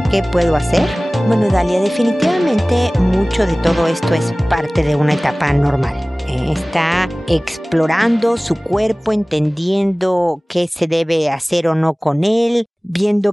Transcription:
<<
  \new Staff \with { instrumentName = "Soft synth lead" } { \time 4/4 \key bes \major \tempo 4 = 83 f''8 f''8 d''8 c''8 d''8 d''4. | bes'4 c''8 bes'4. d''8 f''8~ | f''8 f''8 d''8 c''8 d''8 f''4. | d''4 c''8 bes'2 r8 | }
  \new Staff \with { instrumentName = "String section" } { \time 4/4 \key bes \major <d c' a''>1~ | <d c' a''>2.~ <d c' a''>8 <f d' bes'>8~ | <f d' bes'>1~ | <f d' bes'>1 | }
  \new Staff \with { instrumentName = "FM electric piano" } { \time 4/4 \key bes \major <f bes c' d' g'>4. <f bes c' d' a'>4 r4. | r4. <f bes c' d' bes'>4 r4. | r4. <f bes c' d' g'>4 r4. | r4. <f bes c' d' g'>4 r4 <f bes c' d' f'>8 | }
  \new Staff \with { instrumentName = "Analog synth bass" } { \clef bass \time 4/4 \key bes \major bes,,4 r8 bes,8 bes,,8 r4 f,8 | bes,,4 r8 bes,8 bes,,8 r4 c,8 | c,4 r8 g,,8 c,8 r4 g,,8 | c,4 r8 g,,8 c,8 r4 bes,,8 | }
  \new DrumStaff \with { instrumentName = "Drums" } \drummode { \time 4/4 <hh bd>16 hh16 hh16 hh16 <hh sn>16 hh16 hh16 hh16 <hh bd>16 hh16 hh16 hh16 <hh sn>16 hh16 hh16 hh16 | <hh bd>16 hh16 hh16 hh16 <hh sn>16 hh16 <hh sn>16 hh16 <hh bd>16 hh16 <hh bd>16 hh16 <hh sn>16 hh16 <hh bd>16 hh16 | <hh bd>16 hh16 hh16 hh16 <hh sn>16 hh16 hh16 hh16 <hh bd>16 hh16 hh16 hh16 <hh sn>16 hh16 hh16 hh16 | <hh bd>16 hh16 hh16 hh16 <hh sn>16 hh16 <hh bd sn>16 hh16 <hh bd>16 hh16 <hh bd>16 hh16 <hh sn>16 hh16 <hh bd>16 hh16 | }
>>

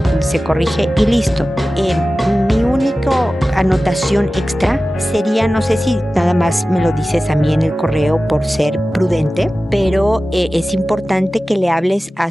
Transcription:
<<
  \new Staff \with { instrumentName = "Soft synth lead" } { \time 4/4 \key des \major \tempo 4 = 98 des''8. bes'16 c''8. des''8. f''4 f''8 | des''8. bes'16 c''8. des''8. bes'4 ees''8 | des''8. a'16 c''8. des''8. ges''4 ees''8 | cis''4 ees''4 cis''4. r8 |
des''1 | }
  \new Staff \with { instrumentName = "Synth keys" } { \time 4/4 \key des \major <c' ees' f' aes'>8 <c' ees' f' aes'>4. r8 <c' ees' fes' f' aes'>4 r8 | <c' ees' f' aes'>8 <c' ees' f' bes'>4. r8 <c' ees' f' aes'>4 <a des' ges' aes'>8~ | <a des' ges' aes'>8 <a des' ges' aes'>4. r8 <des' ges' aes' a'>4 r8 | <a cis' e' a'>8 <a cis' e' ges'>4. r8 <a ces' cis' e' a'>4 r8 |
<des' ees' f' aes'>1 | }
  \new Staff \with { instrumentName = "Clean electric guitar" } { \clef bass \time 4/4 \key des \major <des f aes>8 <f aes c'>8 <des f aes c'>8 <f aes c'>8 <des f aes>8 <f aes c'>8 <des f aes c'>8 <f aes c'>8 | <des f aes>8 <f aes c'>8 <des f aes c'>8 <f aes c'>8 <des f aes>8 <f aes c'>8 <des f aes c'>8 <a des' aes'>8 | <ges a des' aes'>8 <a des' aes'>8 <ges a des' aes'>8 <a des' aes'>8 <ges a des' aes'>8 <des' aes'>8 <ges a des' aes'>8 <a des' aes'>8 | <a, e a cis'>8 <e a cis'>8 <a, e a cis'>8 <e a cis'>8 <a, e a cis'>8 <e a cis'>8 <a, e a cis'>8 <e a cis'>8 |
<des f aes>1 | }
  \new Staff \with { instrumentName = "Fingered electric bass" } { \clef bass \time 4/4 \key des \major des,8 r16 des,16 ees,8 des,8 des8 des,8 ees,8 c,8 | des,8 r16 des,16 f,8 des,8 des8 des,8 des,8 ges,,8~ | ges,,8 r16 ges,,16 ges,,8 aes,,8 ges,8 aes,8 aes,,8 aes,,8 | a,,8 r16 a,,16 a,,8 cis,8 r16 a,16 a,16 a,,16 r16 a,,16 a,,16 ces,16 |
des,1 | }
  \new DrumStaff \with { instrumentName = "Drums" } \drummode { \time 4/4 <hh bd>8 hh8 <hh ss>8 <hh bd ss>8 <hh bd>8 <hh ss>8 hh8 <hh ss>8 | <hh bd>8 hh8 <hh ss>8 <hh bd ss>8 <hh bd>8 <hh ss>8 hh8 <hh bd ss>8 | r4 r4 r4 r4 | r4 r4 r4 r4 |
r4 r4 r4 r4 | }
>>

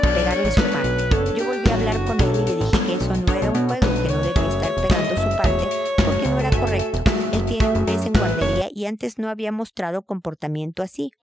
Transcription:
<<
  \new Staff \with { instrumentName = "Alto saxophone" } { \time 4/4 \key b \minor \tempo 4 = 111 d''8 cis''8 b'4 a'8 g'8 fis'4 | a'4. r4. b'8 cis''8~ | cis''8 cis''8 dis''8 e''8 cis''4.~ cis''16 a'16~ | a'8. r2 r16 b'8 cis''8 | }
  \new Staff \with { instrumentName = "Analog polysynth" } { \time 4/4 \key b \minor <b d' a' cis''>8. r16 <b d' a' b' cis''>8. r16 <b d' a' cis''>8. r16 <b d' a' cis''>8. r16 | <b d' a' cis''>8. r16 <b d' a' cis''>8. r16 <b d' a' cis''>8. r16 <b d' a' cis''>8. r16 | <a fis' gis' e''>8. r16 <a fis' gis' dis'' e''>8. r16 <a fis' gis' e''>8. r16 <a fis' gis' cis''>8. r16 | <a fis' e'' gis''>8. r16 <a fis' gis' e''>8. r16 <a fis' gis' e''>8. r16 <a fis' gis' e''>8. r16 | }
  \new Staff \with { instrumentName = "Analog synth bass" } { \clef bass \time 4/4 \key b \minor b,,8. a,,16 r8 b,,8 fis,,8 r8 a,,8 fis,,8 | b,,8. a,,16 r8 b,,8 r16 b,,16 b,8 b,,8 cis,8 | fis,,8. e,,16 r8 fis,,8 e,,8 r8 fis,,8 cis,8 | fis,,8. e,,16 r8 fis,,8 r16 fis,,16 fis,8 a,,8 fis,,8 | }
  \new DrumStaff \with { instrumentName = "Drums" } \drummode { \time 4/4 <cymc bd>16 hh16 hh16 hh16 <hc bd sn>16 hh16 hh16 hh16 <hh bd>16 hh16 hh16 hh16 <hc bd sn>16 hh16 hh16 hh16 | <hh bd>16 hh16 hh16 hh16 <hc bd sn>16 hh16 hh16 hh16 <hh bd>16 hh16 hh16 hh16 <hc bd sn>16 hh16 hh16 hh16 | <hh bd>16 hh16 hh16 hh16 <hc bd sn>16 hh16 hh16 hh16 <hh bd>16 hh16 hh16 hh16 <hc bd sn>16 hh16 hh16 hh16 | <hh bd>16 hh16 hh16 hh16 <hc bd sn>16 hh16 hh16 hh16 <hh bd>16 hh16 hh16 hh16 <hc bd sn>16 hh16 hho16 hh16 | }
>>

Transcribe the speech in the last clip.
pegarle su parte. Yo volví a hablar con él y le dije que eso no era un juego, que no debía estar pegando su parte porque no era correcto. Él tiene un mes en guardería y antes no había mostrado comportamiento así.